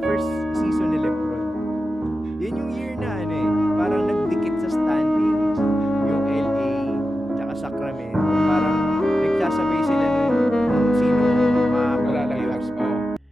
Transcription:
<<
  \new Staff \with { instrumentName = "Alto saxophone" } { \time 3/4 \key gis \minor \tempo 4 = 70 dis'2~ dis'8 r8 | dis'4 gis'8 e'8 dis'4 | cis'2~ cis'8 r8 | dis'4 g'8 dis'8 cis'8 b16 ais16 |
b2~ b8 r8 | }
  \new Staff \with { instrumentName = "Grand piano" } { \time 3/4 \key gis \minor cis''4 b'4 r4 | r2. | r2. | r2. |
r2. | }
  \new Staff \with { instrumentName = "Grand piano" } { \time 3/4 \key gis \minor dis,8 <gis b dis'>4 <gis b dis'>8 dis,8 <g ais dis'>8 | <gis,, gis,>8 <gis dis'>8 <b dis'>8 <gis dis'>8 <b dis'>8 <gis dis'>8 | <gis,, gis,>8 <gis e'>8 <cis' e'>8 <gis e'>8 <cis' e'>8 <gis e'>8 | <g,, g,>8 <ais dis'>8 <cis' dis'>8 <ais dis'>8 <cis' dis'>8 <ais dis'>8 |
<gis,, gis,>8 <gis dis'>8 <b dis'>8 <gis dis'>8 <b dis'>8 <gis dis'>8 | }
>>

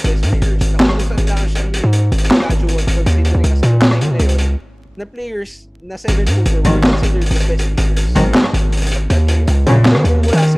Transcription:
<<
  \new Staff \with { instrumentName = "String section" } { \clef bass \time 4/4 \key gis \minor \tempo 4 = 159 r1 | r1 | r1 | r1 |
r4. <b,, gis, dis>8 r2 | r4. <b,, gis, dis>8 r2 | r4. <ais,, fis, cis>8 r2 | }
  \new Staff \with { instrumentName = "808-style bass" } { \clef bass \time 4/4 \key gis \minor gis,,8 gis,16 gis,,16 gis,,8 gis,,4. gis,,4~ | gis,,8. gis,8. gis,,8 r8 gis,,4 gis,,8 | dis,8. dis,16 cis,8 ais,4 dis16 ais,16 cis,4 | r1 |
gis,,8 gis,8 gis,,8 gis,,4 gis,,8. gis,,8.~ | gis,,8 gis,,8. b,,16 gis,,8 r8 gis,,4. | dis,4 cis,8 ais,8. dis16 dis,8. dis8. | }
  \new DrumStaff \with { instrumentName = "Drums" } \drummode { \time 4/4 hh8 hh8 hh8 hh8 <hc sn>16 ss16 hh8 hh16 hh16 hh8 | hh8 hh8 \tuplet 3/2 { hh16 r16 r16 hh16 hh16 hh16 } <hc sn>16 ss16 hh8 hh16 hh16 hh8 | hh8 hh8 hh8 hh8 <hc sn>16 ss16 hh8 hh16 hh16 hh8 | r4 r4 r4 r4 |
hh8 hh8 hh8 hh8 <hc sn>16 ss16 hh8 hh32 hh32 hh32 hh32 hh8 | hh8 hh8 hh8 hh8 <hc sn>16 ss16 hh8 hh32 hh32 hh32 hh32 hh8 | hh8 hh8 hh8 hh8 <hc sn>16 ss16 hh8 hh32 hh32 hh32 hh32 hh8 | }
>>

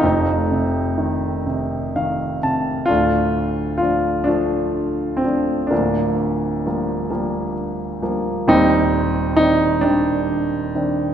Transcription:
<<
  \new Staff \with { instrumentName = "Grand piano" } { \time 6/8 \key f \mixolydian \tempo 4. = 43 ees'2~ ees'8 r8 | \key d \phrygian f'4 f'8 d'4 c'8 | d'2 r4 | ees'4 ees'8 d'4. | }
  \new Staff \with { instrumentName = "Grand piano" } { \clef bass \time 6/8 \key f \mixolydian << { <f,, f,>8 c8 ees8 c8 <ees f''>8 <c a''>8 | \key d \phrygian <d,, d,>4 <f a d'>8 d'4 <f a d'>8 | <d,, d,>4 <f g bes>8 <f g bes>4 <f g bes>8 | <ees,, ees,>4 <ees c' d''>8 <ees c' d'>4 <ees c' d'>8 | } \\ { <a c'>2~ <a c'>8 r8 | <a d'>4. <f a>4. | <f bes>2 r4 | <g c'>4. g4. | } >> }
>>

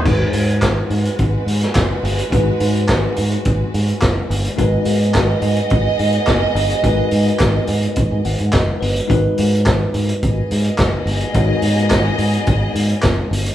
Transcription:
<<
  \new Staff \with { instrumentName = "Violin section" } { \time 4/4 \key gis \minor \tempo 4 = 106 <gis fis' b'>1~ | <gis fis' b'>1 | <b gis' dis''>1~ | <b gis' dis''>1 |
r2 <b gis' dis''>2~ | <b gis' dis''>1 | }
  \new Staff \with { instrumentName = "Tine electric piano" } { \time 4/4 \key gis \minor << { r1 | r1 | r1 | r2 r8 fis''8 dis''8 b'8 |
r1 | r1 | } \\ { <gis dis' fis' gis' b'>1 | <gis dis' fis' gis' b'>1 | <gis dis' fis' ais' b'>1 | <gis dis' fis' ais' b'>1 |
<gis dis' fis' ais' b'>1 | <gis dis' fis' ais' cis''>1 | } >> }
  \new Staff \with { instrumentName = "Horn section" } { \time 4/4 \key gis \minor <gis b fis' b'>16 r2. r8. | r1 | r1 | r1 |
r1 | r1 | }
  \new Staff \with { instrumentName = "Fingered electric bass" } { \clef bass \time 4/4 \key gis \minor gis,,8 gis,8 gis,,8 gis,8 gis,,8 gis,8 fis,,8 g,,8 | gis,,8 gis,8 gis,,8 gis,8 gis,,8 gis,8 fis,,8 g,,8 | gis,,8 gis,8 gis,,8 gis,8 gis,,8 gis,8 fis,,8 g,,8 | gis,,8 gis,8 gis,,8 gis,8 gis,,16 gis,16 gis,,16 gis,16 fis,,8 g,,8 |
gis,,8 gis,8 gis,,8 gis,8 gis,,8 gis,8 fis,,8 g,,8 | gis,,8 gis,8 gis,,8 gis,8 gis,,8 gis,8 fis,,8 g,,8 | }
  \new DrumStaff \with { instrumentName = "Drums" } \drummode { \time 4/4 <cymc bd>8 hho16 hh16 <hc hh bd sn>8 hho16 hh16 <hh bd>8 hho16 <hh sn>16 <hc hh bd sn>8 hho16 hh16 | <hh bd>8 hho16 hh16 <hc hh bd sn>8 hho16 hh16 <hh bd>8 hho16 hh16 <hc hh bd sn>8 hho16 hh16 | <hh bd>8 hho16 hh16 <hc hh bd sn>8 hho16 hh16 <hh bd>8 hho16 hh16 <hc hh bd sn>8 hho16 hh16 | <hh bd>8 hho16 hh16 <hc hh bd sn>8 hho16 hh16 <hh bd>8 hho16 hh16 <hc hh bd sn>8 hho16 hh16 |
<hh bd>8 hho16 hh16 <hc hh bd sn>8 hho16 hh16 <hh bd>8 hho16 hh16 <hc hh bd sn>8 hho16 hh16 | <hh bd>8 hho16 hh16 <hc hh bd sn>8 hho16 hh16 <hh bd>8 hho16 hh16 <hc hh bd sn>8 hho16 hh16 | }
>>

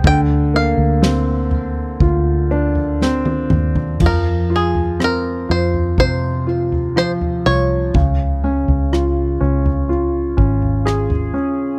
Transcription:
<<
  \new Staff \with { instrumentName = "Five-string banjo" } { \time 4/4 \key f \minor \tempo 4 = 61 g''8 f''2. r8 | bes'8 aes'8 bes'8 c''8 c''4 c''8 des''8~ | des''4. r2 r8 | }
  \new Staff \with { instrumentName = "Grand piano" } { \time 4/4 \key f \minor d8 bes8 c'4 f'8 d'8 c'4 | f8 f'8 c'8 f'8 c8 f'8 f8 f'8 | des8 des'8 f'8 des'8 f'8 des'8 aes'8 des'8 | }
  \new Staff \with { instrumentName = "Fingered electric bass" } { \clef bass \time 4/4 \key f \minor d,8. d,4~ d,16 d,4. ees,8 | f,4. f,2 c,8 | des,8. des,8. des,4 aes,,4 r8 | }
  \new DrumStaff \with { instrumentName = "Drums" } \drummode { \time 4/4 <bd tomfh>4 sn8 tomfh8 <bd tomfh>8. tomfh16 sn16 tommh16 toml16 tomfh16 | <cymc bd tomfh>8. tomfh16 ss8. tomfh16 bd8. tomfh16 ss16 tomfh8. | <bd tomfh>8. tomfh16 ss8. tomfh16 r8 bd16 tomfh16 ss16 tomfh8. | }
>>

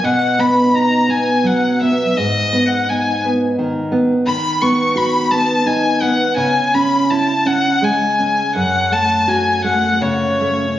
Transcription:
<<
  \new Staff \with { instrumentName = "Violin" } { \time 3/4 \key gis \minor \tempo 4 = 83 fis''8 b''8 ais''8 gis''8 fis''8 e''8 | \tuplet 3/2 { dis''4 fis''8 } gis''8 r4. | \key fis \dorian b''8 cis'''8 b''8 a''8 gis''8 fis''8 | gis''8 b''8 a''8 fis''8 gis''4 |
fis''8 a''8 gis''8 fis''8 cis''4 | }
  \new Staff \with { instrumentName = "Nylon-string guitar" } { \time 3/4 \key gis \minor b,8 b8 dis'8 b8 fis8 b8 | gis,8 b8 dis'8 b8 dis8 b8 | \key fis \dorian dis8 b8 fis'8 b8 dis'8 b8 | cis8 cis'8 e'8 cis'8 gis8 cis'8 |
fis,8 a8 fis'8 a8 cis8 a8 | }
>>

